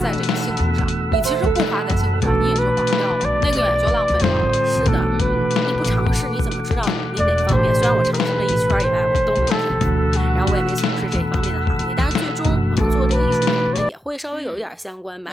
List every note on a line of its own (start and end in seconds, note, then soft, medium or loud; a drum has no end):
0.00 1.85 B2 medium
0.00 1.86 E3 medium
0.00 1.86 A3 medium
0.00 1.87 D4 medium
0.00 0.23 F#4 medium
0.00 1.91 F#4 medium
0.00 2.19 A4 medium
0.00 2.20 F#5 medium
0.00 2.19 B5 medium
0.00 2.20 E6 medium
0.13 muted upright bass stroke soft
0.13 closed hi-hat soft
0.23 closed hi-hat medium
0.29 snare loud
0.48 muted upright bass stroke soft
0.57 1.17 E2 medium
0.57 closed hi-hat medium
0.78 kick medium
0.78 closed hi-hat soft
0.88 closed hi-hat medium
1.12 1.24 E5 medium
1.12 kick medium
1.24 1.45 C5 medium
1.24 muted upright bass stroke soft
1.24 closed hi-hat soft
1.43 1.55 D2 medium
1.43 2.19 A4 medium
1.43 kick medium
1.43 closed hi-hat soft
1.56 closed hi-hat medium
1.60 snare loud
1.90 2.19 F#1 loud
1.90 kick loud
1.90 closed hi-hat medium
2.20 2.70 B1 loud
2.20 4.15 B2 medium
2.20 4.16 E3 medium
2.20 4.17 A3 medium
2.20 4.19 B4 medium
2.20 4.19 A5 medium
2.20 4.19 D6 medium
2.20 kick loud
2.20 closed hi-hat medium
2.26 4.18 D4 medium
2.26 4.19 F#4 medium
2.26 2.60 A4 loud
2.56 3.26 B4 loud
2.56 closed hi-hat medium
2.77 muted upright bass stroke soft
2.77 closed hi-hat soft
2.87 closed hi-hat medium
2.93 snare loud
3.11 muted upright bass stroke soft
3.21 3.80 B1 medium
3.21 closed hi-hat medium
3.25 3.56 D5 loud
3.42 kick medium
3.42 closed hi-hat soft
3.53 closed hi-hat medium
3.57 4.24 D5 loud
3.87 muted upright bass stroke soft
3.87 kick medium
3.87 closed hi-hat medium
4.08 4.20 D2 medium
4.08 closed hi-hat soft
4.20 4.40 F1 medium
4.20 4.29 G#2 medium
4.20 4.87 D3 medium
4.20 4.88 G3 medium
4.20 4.88 C4 medium
4.20 4.86 A4 medium
4.20 4.90 C5 loud
4.20 4.86 G5 medium
4.20 4.86 D#6 medium
4.20 closed hi-hat medium
4.24 4.90 A2 medium
4.24 4.89 F4 medium
4.24 snare loud
4.42 4.53 A1 medium
4.53 closed hi-hat medium
4.75 4.87 C2 medium
4.85 5.34 B1 loud
4.85 7.46 B2 medium
4.85 7.46 E3 medium
4.85 7.47 A3 medium
4.85 7.48 A4 medium
4.85 5.22 A4 medium
4.85 7.48 F#5 medium
4.85 7.48 D6 medium
4.85 kick loud
4.85 closed hi-hat medium
4.90 7.48 D4 medium
4.90 4.98 E4 medium
4.98 7.52 F#4 medium
5.20 6.19 B4 medium
5.20 kick loud
5.20 closed hi-hat medium
5.41 muted upright bass stroke soft
5.51 closed hi-hat medium
5.56 snare loud
5.75 muted upright bass stroke soft
5.84 6.15 A1 medium
5.84 closed hi-hat medium
6.07 kick medium
6.16 closed hi-hat medium
6.39 kick medium
6.51 closed hi-hat medium
6.71 kick medium
6.71 closed hi-hat soft
6.83 closed hi-hat medium
6.87 snare loud
7.17 7.47 E1 medium
7.17 7.54 D5 loud
7.17 closed hi-hat medium
7.38 closed hi-hat soft
7.49 7.98 A1 loud
7.49 9.76 B2 medium
7.49 9.77 E3 medium
7.49 9.78 A3 medium
7.49 9.79 G4 medium
7.49 12.74 A4 medium
7.49 9.79 B5 medium
7.49 kick loud
7.49 closed hi-hat medium
7.53 9.79 D4 medium
7.53 7.61 F#4 medium
7.53 8.12 C5 loud
7.62 9.83 G4 medium
7.83 closed hi-hat medium
8.05 muted upright bass stroke soft
8.05 closed hi-hat soft
8.13 8.20 A#4 medium
8.13 closed hi-hat medium
8.18 8.85 B4 loud
8.18 snare loud
8.38 muted upright bass stroke soft
8.49 9.07 A1 medium
8.49 closed hi-hat medium
8.70 kick medium
8.70 closed hi-hat soft
8.80 9.52 C5 loud
8.80 closed hi-hat medium
9.15 muted upright bass stroke soft
9.15 kick medium
9.15 closed hi-hat medium
9.36 9.47 C2 medium
9.36 closed hi-hat soft
9.47 10.18 A4 medium
9.47 muted upright bass stroke soft
9.47 closed hi-hat medium
9.51 snare loud
9.70 9.80 C2 medium
9.79 10.39 D2 loud
9.79 12.40 B2 medium
9.79 12.41 E3 medium
9.79 12.42 A3 medium
9.79 12.75 F#5 medium
9.79 12.75 B5 medium
9.79 12.75 E6 medium
9.79 kick loud
9.79 closed hi-hat medium
9.84 12.42 D4 medium
9.84 12.43 F#4 medium
10.13 10.81 F#4 medium
10.13 closed hi-hat medium
10.47 kick loud
10.47 closed hi-hat medium
10.69 muted upright bass stroke soft
10.69 closed hi-hat soft
10.78 closed hi-hat medium
10.84 snare loud
11.02 muted upright bass stroke soft
11.12 11.71 E2 loud
11.12 closed hi-hat medium
11.34 kick medium
11.34 closed hi-hat soft
11.43 closed hi-hat medium
11.67 kick medium
11.79 muted upright bass stroke soft
11.79 closed hi-hat medium
11.99 12.10 D2 medium
11.99 kick medium
11.99 closed hi-hat soft
12.11 closed hi-hat medium
12.15 snare loud
12.45 12.74 F#1 medium
12.45 12.74 B2 medium
12.45 12.76 E3 medium
12.45 12.78 A3 medium
12.45 12.79 D4 medium
12.45 12.79 F#4 medium
12.45 kick loud
12.45 closed hi-hat medium
12.75 13.25 B1 loud
12.75 13.89 B2 medium
12.75 13.89 E3 medium
12.75 13.89 A3 medium
12.75 13.14 A4 medium
12.75 13.89 B4 medium
12.75 13.89 A5 medium
12.75 13.89 D6 medium
12.75 kick loud
12.75 closed hi-hat medium
12.81 13.89 D4 medium
12.81 13.89 F#4 medium
13.11 13.75 B4 loud
13.11 closed hi-hat medium
13.32 muted upright bass stroke soft
13.32 closed hi-hat soft
13.42 closed hi-hat medium
13.47 snare loud
13.66 muted upright bass stroke soft
13.73 13.80 C#5 medium
13.73 closed hi-hat medium
13.77 13.89 B1 medium
13.77 13.89 D5 loud